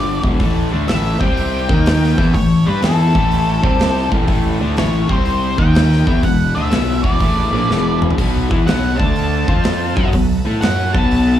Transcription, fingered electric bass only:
Already playing: G1
0.23 E1
0.40 A1
0.73 D2
0.89 A1
1.21 C2
1.69 D#2
2.18 E2
2.34 A1
2.67 G2
2.83 E2
3.15 A1
3.64 C2
4.12 A1
4.28 A1
4.61 D2
4.78 A1
5.09 C2
5.58 D#2
6.07 E2
6.23 E1
6.56 D2
6.72 B1
7.04 E1
7.21 A1
7.52 A#1
7.69 E1
8.18 B1
8.51 E2
8.66 B1
8.99 D2
9.48 F2
9.97 F#2
10.14 B1
10.46 A2
10.62 F#2
10.95 B1

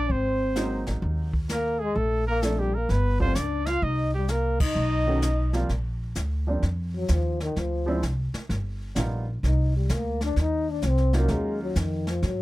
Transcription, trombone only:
Already playing: D4
0.11 C4
1.52 A#3
1.82 G#3
1.97 A3
2.28 A#3
2.45 A3
2.61 G3
2.76 A#3
2.91 B3
3.23 C4
3.39 D4
3.69 F4
3.85 D#4
4.16 G3
4.31 A#3
4.62 D#4
6.96 F#3
7.12 F3
7.42 D#3
7.59 F3
9.46 D#4
9.76 G3
9.93 A#3
10.24 D4
10.40 D#4
10.70 D4
10.87 C4
11.16 A#3
11.32 G#3
11.62 F#3
11.79 D#3
12.09 F3
12.26 F#3

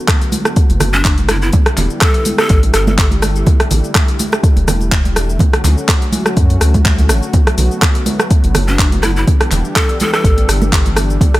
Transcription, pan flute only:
0.94 D4
1.29 E4
1.42 E4
2.01 A4
2.39 A4
2.75 A4
2.88 A4
2.99 A4
8.68 D4
9.03 E4
9.17 E4
9.76 A4
10.01 A4
10.13 A4

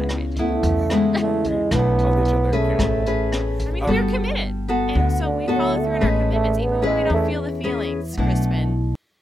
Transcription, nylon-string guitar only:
Already playing: C#3
0.39 B3 E4
0.64 C#3
0.92 G#3 B3 E4
1.72 B2 A3 D4 E4
2.53 C#4 G#4 B4
2.79 A3
3.06 C#4 G#4 B4
3.87 G3 B3 F#4 A4
4.68 B3 F#4 A4
4.96 D3
5.48 B3 F#4 A4
6.01 A3 C#4 G#4 B4
6.82 C#4 G#4 B4
7.10 E3
7.64 C#4 G#4 B4
8.17 B2 A3 D4 E4

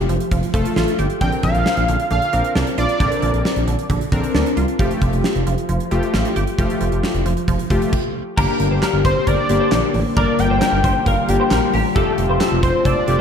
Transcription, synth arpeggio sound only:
0.09 F3
0.32 F3
0.54 F3
0.76 F4
0.99 G4
1.21 D3
1.44 D3
1.88 D3
2.11 D3
2.33 D3
2.55 D4
2.78 F4
3.00 D3
3.23 D3
3.67 D3
3.90 D3
4.12 D3
4.35 D4
4.57 F4
4.79 F3
5.02 F3
5.47 F3
5.69 F3
5.91 F3
6.14 F4
6.36 G4
6.59 F3
6.81 F3
7.26 F3
7.48 F3
7.71 F3

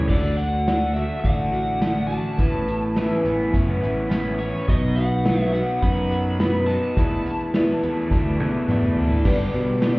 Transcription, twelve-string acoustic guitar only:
Already playing: G3 C#4 E4
0.11 D3 A3 D4 F#4
0.39 A3 D4 F#4
0.67 D3 A3 D4 F#4
0.96 A3 D4 F#4
1.25 D3 A3 D4 F#4
1.51 A3 D4 F#4
1.81 D3 A3 D4 F#4
2.08 A3 D4 F#4
2.36 A2 E3 B3 C#4 E4
2.66 B3 C#4 E4
2.97 A2 E3 B3 C#4 E4
3.25 B3 C#4 E4
3.52 E3 B3 C#4 E4
3.82 B3 C#4 E4
4.08 A2 E3 B3 C#4 E4
4.38 B3 C#4 E4
4.67 B2 F#3 B3 D#4 F#4
4.97 B3 D#4 F#4
5.24 B2 F#3 B3 D#4 F#4
5.53 B3 D#4 F#4
5.82 F#3 B3 D#4 F#4
6.10 B3 D#4 F#4
6.40 B2 F#3 B3 D#4 F#4
6.68 B3 D#4 F#4
6.97 E2 B2 E3 A3 D4 E4
7.24 E3 A3 D4 E4
7.55 E2 B2 E3 A3 D4 E4
7.83 E3 A3 D4 E4
8.12 E3 A3 D4 E4
8.41 E3 A3 D4 E4
8.69 E2 B2 E3 A3 D4 E4
8.98 E3 A3 D4 E4
9.26 G2 D3 G3 B3 D4 G4
9.56 G3 B3 D4 G4
9.84 G2 D3 G3 B3 D4 G4

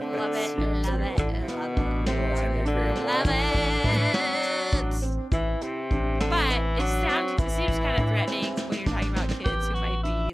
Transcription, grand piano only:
0.00 C4
0.58 D4
0.87 C4
1.17 E4
1.77 D4
2.06 C4
2.65 D4
2.95 C4
3.25 E4
3.84 D4
4.13 C4
4.73 D4
5.02 C4
5.32 E4
5.91 D4
6.20 C4
6.79 D4
7.09 C4
7.39 E4
7.98 D4
8.27 C4
8.86 D4
9.16 C4
9.45 B3
10.04 D4

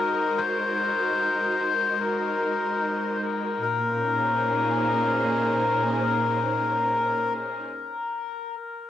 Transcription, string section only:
Already playing: G#3 D#4 F#4 A#4 D#5
3.62 A#2
3.77 A#3
3.90 C#4
3.99 D#4
4.13 G#4
4.27 C5

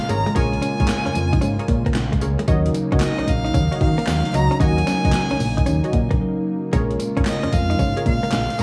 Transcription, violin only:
Already playing: F5
0.10 A#5
0.37 G#5
3.03 D#5
3.29 F5
3.82 F5
4.35 A#5
4.61 G#5
7.28 D#5
7.54 F5
8.07 F5

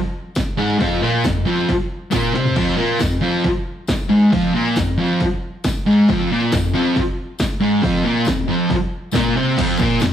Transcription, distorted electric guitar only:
0.58 G#2 G#3
0.79 F2 F3
1.02 A#2 A#3
1.25 F2
1.46 F2 F3
2.11 A#2 A#3
2.33 C3 C4
2.56 F2 F3
2.77 A#2 A#3
2.99 F2
3.21 F2 F3
4.09 G#2 G#3
4.31 F2 F3
4.54 A#2 A#3
4.75 F2
4.98 F2 F3
5.87 G#2 G#3
6.10 F2 F3
6.32 A#2 A#3
6.52 F2
6.73 F2 F3
7.60 G#2 G#3
7.82 F2 F3
8.04 A#2 A#3
8.27 F2
8.48 F2 F3
9.13 A#2 A#3
9.36 C3 C4
9.56 F2 F3
9.78 A#2 A#3
10.01 F2

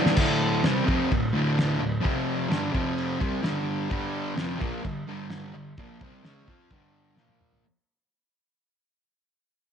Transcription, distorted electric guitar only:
Already playing: D2 A2 D3
0.16 D2 A2 D3
0.64 C3 G3 C4
0.85 F2 C3 F3
1.12 D2 A2
1.33 D2 A2 D3
1.79 D2 A2
2.01 F2 C3 F3
2.49 G2 D3 G3
2.72 F2 C3 F3
3.20 C3 G3 C4
3.43 G2 D3 G3
3.90 G2 D3 G3
4.36 F2 C3 F3
4.58 A#2 F3 A#3
4.84 G2 D3
5.08 G2 D3 G3
5.54 G2 D3
5.79 A#2 F3 A#3
6.01 C3 G3 C4
6.24 C#3 G#3 C#4
6.47 F3 C4 F4
6.71 G2 D3 G3
7.16 A#2 F3 A#3

